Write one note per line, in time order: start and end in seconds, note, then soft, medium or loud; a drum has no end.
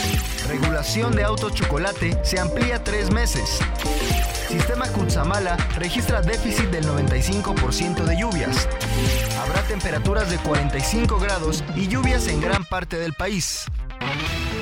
0.00 0.10 F2 medium
0.00 0.11 G#3 medium
0.00 0.13 G#3 medium
0.00 0.12 G#3 medium
0.00 0.11 D#4 medium
0.00 0.14 D#4 medium
0.00 0.12 D#4 medium
0.00 0.11 F4 medium
0.00 2.92 G4 medium
0.00 8.03 G4 medium
0.00 0.12 G4 medium
0.00 0.11 C5 medium
0.00 0.13 F5 medium
0.00 0.65 F#5 loud
0.00 cross-stick medium
0.00 closed hi-hat soft
0.14 0.32 A1 loud
0.14 2.10 A3 medium
0.14 2.92 C4 medium
0.14 2.10 C4 medium
0.14 2.10 E4 medium
0.14 2.10 B5 medium
0.14 kick loud
0.14 closed hi-hat medium
0.28 2.12 A4 medium
0.28 closed hi-hat medium
0.38 0.48 A1 medium
0.38 open hi-hat loud
0.53 0.63 B3 medium
0.53 0.63 C4 medium
0.53 0.63 G4 loud
0.63 0.73 A1 loud
0.63 1.14 E5 loud
0.63 kick loud
0.63 cross-stick medium
0.63 clap loud
0.63 closed hi-hat medium
0.78 closed hi-hat soft
0.88 1.44 A2 medium
0.88 open hi-hat loud
1.03 1.21 B3 medium
1.03 1.21 C4 medium
1.03 1.21 G4 medium
1.03 2.12 B5 medium
1.03 closed hi-hat soft
1.13 1.59 C5 loud
1.13 kick loud
1.13 closed hi-hat medium
1.28 closed hi-hat medium
1.37 open hi-hat loud
1.52 1.59 G1 medium
1.52 closed hi-hat soft
1.62 2.13 C5 medium
1.62 kick loud
1.62 clap loud
1.62 closed hi-hat medium
1.77 closed hi-hat medium
1.87 open hi-hat loud
2.02 2.09 A2 medium
2.02 cross-stick medium
2.02 closed hi-hat soft
2.12 2.30 C2 loud
2.12 4.10 D#3 medium
2.12 4.08 A#3 medium
2.12 4.08 D4 medium
2.12 4.08 D#4 medium
2.12 4.08 C5 medium
2.12 2.35 D5 loud
2.12 kick loud
2.12 closed hi-hat medium
2.27 closed hi-hat soft
2.37 2.47 C2 medium
2.37 3.90 D5 loud
2.37 open hi-hat loud
2.45 4.78 C5 medium
2.51 2.61 D4 medium
2.51 2.61 D#4 medium
2.51 2.61 C5 medium
2.61 2.71 C2 loud
2.61 kick loud
2.61 cross-stick medium
2.61 clap loud
2.61 closed hi-hat medium
2.76 closed hi-hat soft
2.86 3.43 G1 medium
2.86 open hi-hat loud
2.95 4.81 D5 medium
3.01 3.11 D4 medium
3.01 3.11 D#4 medium
3.01 3.11 A#4 medium
3.01 4.10 A#5 medium
3.01 closed hi-hat soft
3.11 kick loud
3.11 closed hi-hat medium
3.26 closed hi-hat medium
3.36 open hi-hat loud
3.51 3.57 A#1 medium
3.51 closed hi-hat soft
3.61 kick loud
3.61 clap loud
3.61 closed hi-hat medium
3.75 closed hi-hat medium
3.85 3.97 D4 medium
3.85 3.97 D#4 medium
3.85 3.97 A4 loud
3.85 4.11 G5 loud
3.85 open hi-hat loud
4.00 4.07 G1 medium
4.00 4.19 A#3 medium
4.00 4.19 F4 medium
4.00 4.19 G4 loud
4.00 cross-stick medium
4.00 closed hi-hat soft
4.10 4.28 G1 loud
4.10 5.82 D4 medium
4.10 8.03 F4 medium
4.10 5.84 G4 medium
4.10 5.82 A4 medium
4.10 5.82 A#4 medium
4.10 4.56 F5 loud
4.10 11.54 G5 medium
4.10 11.54 G6 medium
4.10 kick loud
4.10 closed hi-hat medium
4.25 closed hi-hat soft
4.35 4.45 G1 medium
4.35 open hi-hat loud
4.50 4.60 A#3 loud
4.50 4.60 F4 medium
4.50 4.60 A4 loud
4.60 4.70 G1 loud
4.60 5.06 D5 medium
4.60 kick loud
4.60 cross-stick medium
4.60 clap loud
4.60 closed hi-hat medium
4.75 closed hi-hat medium
4.85 5.41 G2 medium
4.85 open hi-hat loud
4.89 8.07 F5 medium
4.89 5.84 A5 medium
4.99 5.18 A#3 medium
4.99 5.18 F4 medium
4.99 5.18 A4 medium
4.99 closed hi-hat soft
5.09 6.04 D5 medium
5.09 kick loud
5.09 closed hi-hat medium
5.24 closed hi-hat medium
5.34 open hi-hat loud
5.49 5.56 F1 medium
5.49 closed hi-hat soft
5.59 kick loud
5.59 clap loud
5.59 closed hi-hat medium
5.74 closed hi-hat medium
5.84 8.05 G#3 medium
5.84 8.05 D#4 medium
5.84 8.07 D#4 medium
5.84 8.05 C5 medium
5.84 open hi-hat loud
5.99 6.05 F2 medium
5.99 cross-stick medium
5.99 closed hi-hat soft
6.08 6.27 F1 loud
6.08 6.60 C5 medium
6.08 kick loud
6.08 closed hi-hat medium
6.23 closed hi-hat medium
6.33 6.43 F1 medium
6.33 8.07 G#3 medium
6.33 open hi-hat loud
6.48 6.58 G#3 medium
6.48 6.58 D#4 medium
6.48 6.58 G#4 medium
6.58 6.68 F1 loud
6.58 6.81 A#4 medium
6.58 kick loud
6.58 cross-stick medium
6.58 clap loud
6.58 closed hi-hat medium
6.73 closed hi-hat medium
6.83 7.39 F2 medium
6.83 7.85 C5 medium
6.83 10.86 G5 medium
6.83 open hi-hat loud
6.98 7.08 G#3 medium
6.98 7.08 D#4 medium
6.98 7.08 G4 medium
6.98 closed hi-hat soft
7.08 kick loud
7.08 closed hi-hat medium
7.22 closed hi-hat medium
7.32 open hi-hat loud
7.47 7.54 D#1 medium
7.47 7.93 G#3 medium
7.47 7.93 D#4 medium
7.47 7.94 G4 medium
7.47 closed hi-hat soft
7.57 kick loud
7.57 clap loud
7.57 closed hi-hat medium
7.72 closed hi-hat medium
7.82 8.05 G5 loud
7.82 open hi-hat loud
7.97 8.04 F2 medium
7.97 8.06 G#3 medium
7.97 8.06 D#4 medium
7.97 8.06 G4 medium
7.97 cross-stick medium
7.97 closed hi-hat soft
8.06 8.25 A1 loud
8.06 11.51 G3 medium
8.06 10.86 C4 medium
8.06 11.51 C4 medium
8.06 10.03 E4 medium
8.06 10.03 A4 medium
8.06 8.58 E5 loud
8.06 10.03 B5 medium
8.06 kick loud
8.06 closed hi-hat medium
8.06 riser medium
8.20 10.05 A4 medium
8.20 closed hi-hat medium
8.32 8.42 A1 medium
8.32 open hi-hat loud
8.46 8.56 B3 loud
8.46 8.56 C4 medium
8.46 8.56 G4 loud
8.56 8.66 A1 loud
8.56 9.05 C5 medium
8.56 kick loud
8.56 cross-stick medium
8.56 clap loud
8.56 closed hi-hat medium
8.71 closed hi-hat medium
8.81 9.38 A2 medium
8.81 open hi-hat loud
8.92 10.05 B5 medium
8.96 9.15 B3 medium
8.96 9.15 C4 medium
8.96 9.15 G4 medium
8.96 closed hi-hat soft
9.06 10.01 C5 medium
9.06 kick loud
9.06 closed hi-hat medium
9.21 closed hi-hat medium
9.31 open hi-hat loud
9.46 9.52 G1 loud
9.46 closed hi-hat soft
9.56 kick loud
9.56 clap loud
9.56 closed hi-hat medium
9.71 closed hi-hat medium
9.80 open hi-hat loud
9.95 10.02 A2 medium
9.95 cross-stick medium
9.95 closed hi-hat soft
10.05 10.23 C2 loud
10.05 11.53 D#4 medium
10.05 11.54 D#4 medium
10.05 11.53 A#4 medium
10.05 10.51 D5 medium
10.05 11.53 D5 medium
10.05 kick loud
10.05 closed hi-hat medium
10.20 clap soft
10.20 closed hi-hat medium
10.30 10.40 C2 medium
10.30 11.54 A#5 medium
10.30 open hi-hat loud
10.45 10.55 D4 medium
10.45 10.55 D#4 medium
10.45 10.55 C5 medium
10.45 closed hi-hat soft
10.53 10.65 C2 loud
10.53 11.54 C5 medium
10.53 10.80 F5 medium
10.53 kick loud
10.53 cross-stick medium
10.53 clap loud
10.53 closed hi-hat medium
10.70 closed hi-hat medium
10.80 11.36 G1 medium
10.80 11.50 G5 medium
10.80 open hi-hat loud
10.94 11.04 D4 medium
10.94 11.04 D#4 medium
10.94 11.04 A#4 medium
10.94 11.54 D5 medium
10.94 closed hi-hat soft
11.04 kick loud
11.04 closed hi-hat medium
11.19 closed hi-hat medium
11.29 open hi-hat loud
11.44 11.51 A#1 loud
11.44 11.54 D4 medium
11.44 11.54 D#4 medium
11.44 11.54 A#4 loud
11.44 closed hi-hat soft
11.54 high tom medium
11.69 high tom medium
11.94 mid tom medium
12.03 12.22 G1 loud
12.03 12.58 G3 medium
12.03 12.37 A#3 loud
12.03 12.58 A#3 medium
12.03 12.37 F4 medium
12.03 12.58 F4 medium
12.03 12.58 G4 medium
12.03 12.37 A4 loud
12.03 12.58 A#4 medium
12.03 12.58 D5 medium
12.03 12.58 G5 loud
12.03 12.58 A5 medium
12.03 12.58 D6 medium
12.03 kick loud
12.03 closed hi-hat medium
12.03 crash loud
12.03 sub drop medium
12.18 closed hi-hat medium
12.28 12.38 G1 medium
12.28 open hi-hat loud
12.43 12.53 A#3 loud
12.43 12.53 F4 medium
12.43 12.53 A4 loud
12.43 cross-stick medium
12.53 12.58 G1 loud
12.53 kick loud
12.53 clap loud
12.53 closed hi-hat medium